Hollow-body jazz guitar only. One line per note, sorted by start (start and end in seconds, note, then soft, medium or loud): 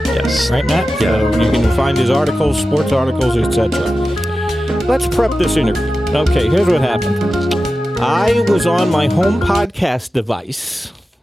0.24 0.36 E3 medium
0.24 0.36 A#3 medium
0.24 0.36 D#4 medium
1.00 1.18 E3 medium
1.00 1.18 A#3 medium
1.00 1.18 D#4 medium
1.33 1.50 E3 medium
1.33 1.50 A#3 medium
1.33 1.50 D#4 medium
2.79 2.90 D#3 medium
2.79 2.90 G#3 medium
2.79 2.90 C4 medium
3.43 3.53 D#3 medium
3.43 3.53 G#3 medium
3.43 3.53 C4 medium
3.86 4.03 D#3 soft
3.86 4.03 G#3 medium
3.86 4.04 C4 medium
4.69 4.80 D#3 medium
4.69 4.80 G#3 medium
4.69 4.80 C4 medium
5.44 6.31 D#3 medium
5.44 6.32 G#3 medium
5.44 6.32 C4 medium
7.21 7.63 F3 medium
7.21 7.63 G#3 medium
7.21 7.63 C#4 medium
8.47 8.58 F3 medium
8.47 8.59 G#3 medium
8.47 8.59 C#4 medium
9.23 9.40 D#3 soft
9.23 9.41 G#3 medium
9.23 9.41 C4 medium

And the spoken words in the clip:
yes, Right, Matt? Yeah. So you can find his articles, sports articles, etc. Let's prep this interview. Okay, here's what happened. I was on my home podcast device